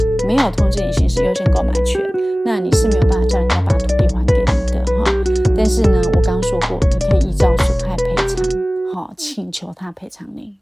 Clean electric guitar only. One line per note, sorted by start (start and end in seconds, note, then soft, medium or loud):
0.00 0.16 A4 loud
0.19 0.36 B4 medium
0.58 0.76 C#5 medium
0.78 0.95 D5 medium
1.17 1.34 B4 loud
1.36 1.73 C#5 medium
1.75 1.92 B4 medium
1.95 2.12 G4 loud
2.14 2.69 F#4 medium
2.73 3.27 A4 loud
3.31 3.48 B4 medium
3.70 3.87 C#5 medium
3.90 4.07 D5 medium
4.28 4.46 B4 loud
4.48 4.84 C#5 medium
4.87 5.04 B4 medium
5.06 5.24 G4 loud
5.26 5.81 F#4 medium
5.85 6.39 A4 loud
6.42 6.60 B4 medium
6.82 6.99 C#5 medium
7.01 7.18 D5 medium
7.40 7.58 B4 loud
7.59 7.96 C#5 medium
7.98 8.16 B4 medium
8.18 8.35 G4 loud
8.37 8.92 F#4 medium